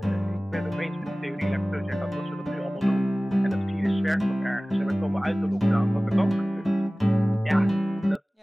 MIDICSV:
0, 0, Header, 1, 2, 480
1, 0, Start_track
1, 0, Tempo, 696864
1, 17, Time_signature, 4, 2, 24, 8
1, 5616, End_track
2, 0, Start_track
2, 0, Title_t, "Nylon-string guitar"
2, 0, Program_c, 0, 24
2, 17, Note_on_c, 0, 43, 66
2, 21, Note_on_c, 0, 53, 56
2, 26, Note_on_c, 0, 59, 59
2, 26, Note_on_c, 0, 62, 55
2, 243, Note_off_c, 0, 53, 0
2, 244, Note_off_c, 0, 59, 0
2, 247, Note_off_c, 0, 62, 0
2, 364, Note_on_c, 0, 53, 62
2, 367, Note_on_c, 0, 59, 66
2, 369, Note_on_c, 0, 62, 61
2, 474, Note_off_c, 0, 43, 0
2, 495, Note_on_c, 0, 50, 64
2, 692, Note_off_c, 0, 53, 0
2, 694, Note_off_c, 0, 59, 0
2, 694, Note_off_c, 0, 62, 0
2, 728, Note_on_c, 0, 53, 53
2, 731, Note_on_c, 0, 59, 54
2, 734, Note_on_c, 0, 62, 57
2, 935, Note_off_c, 0, 53, 0
2, 935, Note_off_c, 0, 59, 0
2, 937, Note_off_c, 0, 62, 0
2, 952, Note_off_c, 0, 50, 0
2, 971, Note_on_c, 0, 43, 65
2, 973, Note_on_c, 0, 53, 57
2, 975, Note_on_c, 0, 59, 56
2, 978, Note_on_c, 0, 62, 63
2, 1296, Note_off_c, 0, 53, 0
2, 1298, Note_off_c, 0, 59, 0
2, 1299, Note_off_c, 0, 62, 0
2, 1317, Note_on_c, 0, 53, 56
2, 1320, Note_on_c, 0, 59, 59
2, 1324, Note_on_c, 0, 62, 60
2, 1431, Note_off_c, 0, 43, 0
2, 1459, Note_on_c, 0, 50, 67
2, 1649, Note_off_c, 0, 53, 0
2, 1651, Note_off_c, 0, 59, 0
2, 1653, Note_off_c, 0, 62, 0
2, 1691, Note_on_c, 0, 53, 52
2, 1693, Note_on_c, 0, 59, 57
2, 1695, Note_on_c, 0, 62, 60
2, 1896, Note_off_c, 0, 53, 0
2, 1896, Note_off_c, 0, 59, 0
2, 1898, Note_off_c, 0, 62, 0
2, 1915, Note_off_c, 0, 50, 0
2, 1935, Note_on_c, 0, 48, 67
2, 1939, Note_on_c, 0, 55, 54
2, 1940, Note_on_c, 0, 59, 50
2, 1944, Note_on_c, 0, 64, 59
2, 2260, Note_off_c, 0, 55, 0
2, 2260, Note_off_c, 0, 59, 0
2, 2263, Note_off_c, 0, 64, 0
2, 2279, Note_on_c, 0, 55, 61
2, 2282, Note_on_c, 0, 59, 62
2, 2286, Note_on_c, 0, 64, 65
2, 2394, Note_off_c, 0, 48, 0
2, 2417, Note_on_c, 0, 43, 64
2, 2610, Note_off_c, 0, 55, 0
2, 2612, Note_off_c, 0, 59, 0
2, 2614, Note_off_c, 0, 64, 0
2, 2648, Note_on_c, 0, 55, 48
2, 2652, Note_on_c, 0, 59, 50
2, 2655, Note_on_c, 0, 64, 60
2, 2855, Note_off_c, 0, 55, 0
2, 2857, Note_off_c, 0, 59, 0
2, 2858, Note_off_c, 0, 64, 0
2, 2874, Note_off_c, 0, 43, 0
2, 2893, Note_on_c, 0, 48, 71
2, 2894, Note_on_c, 0, 55, 51
2, 2899, Note_on_c, 0, 59, 52
2, 2902, Note_on_c, 0, 64, 57
2, 3121, Note_off_c, 0, 55, 0
2, 3122, Note_off_c, 0, 59, 0
2, 3126, Note_off_c, 0, 64, 0
2, 3238, Note_on_c, 0, 55, 52
2, 3242, Note_on_c, 0, 59, 58
2, 3244, Note_on_c, 0, 64, 60
2, 3353, Note_off_c, 0, 48, 0
2, 3375, Note_on_c, 0, 43, 62
2, 3570, Note_off_c, 0, 55, 0
2, 3572, Note_off_c, 0, 59, 0
2, 3573, Note_off_c, 0, 64, 0
2, 3610, Note_on_c, 0, 55, 51
2, 3615, Note_on_c, 0, 59, 52
2, 3619, Note_on_c, 0, 64, 63
2, 3756, Note_off_c, 0, 55, 0
2, 3759, Note_off_c, 0, 59, 0
2, 3759, Note_off_c, 0, 64, 0
2, 3833, Note_off_c, 0, 43, 0
2, 3862, Note_on_c, 0, 45, 62
2, 3864, Note_on_c, 0, 55, 57
2, 3866, Note_on_c, 0, 61, 51
2, 3871, Note_on_c, 0, 64, 54
2, 4182, Note_off_c, 0, 55, 0
2, 4184, Note_off_c, 0, 61, 0
2, 4186, Note_off_c, 0, 64, 0
2, 4208, Note_on_c, 0, 55, 54
2, 4210, Note_on_c, 0, 61, 61
2, 4211, Note_on_c, 0, 64, 70
2, 4317, Note_off_c, 0, 45, 0
2, 4345, Note_on_c, 0, 52, 68
2, 4535, Note_off_c, 0, 55, 0
2, 4535, Note_off_c, 0, 61, 0
2, 4535, Note_off_c, 0, 64, 0
2, 4580, Note_on_c, 0, 55, 53
2, 4584, Note_on_c, 0, 61, 47
2, 4584, Note_on_c, 0, 64, 61
2, 4721, Note_off_c, 0, 55, 0
2, 4721, Note_off_c, 0, 61, 0
2, 4722, Note_off_c, 0, 64, 0
2, 4797, Note_off_c, 0, 52, 0
2, 4823, Note_on_c, 0, 45, 70
2, 4828, Note_on_c, 0, 55, 53
2, 4830, Note_on_c, 0, 61, 54
2, 4831, Note_on_c, 0, 64, 60
2, 5047, Note_off_c, 0, 55, 0
2, 5049, Note_off_c, 0, 61, 0
2, 5049, Note_off_c, 0, 64, 0
2, 5166, Note_on_c, 0, 55, 61
2, 5170, Note_on_c, 0, 61, 59
2, 5173, Note_on_c, 0, 64, 63
2, 5276, Note_off_c, 0, 45, 0
2, 5297, Note_on_c, 0, 52, 65
2, 5493, Note_off_c, 0, 55, 0
2, 5494, Note_off_c, 0, 61, 0
2, 5496, Note_off_c, 0, 64, 0
2, 5529, Note_on_c, 0, 55, 56
2, 5533, Note_on_c, 0, 61, 49
2, 5536, Note_on_c, 0, 64, 57
2, 5616, Note_off_c, 0, 52, 0
2, 5616, Note_off_c, 0, 55, 0
2, 5616, Note_off_c, 0, 61, 0
2, 5616, Note_off_c, 0, 64, 0
2, 5616, End_track
0, 0, End_of_file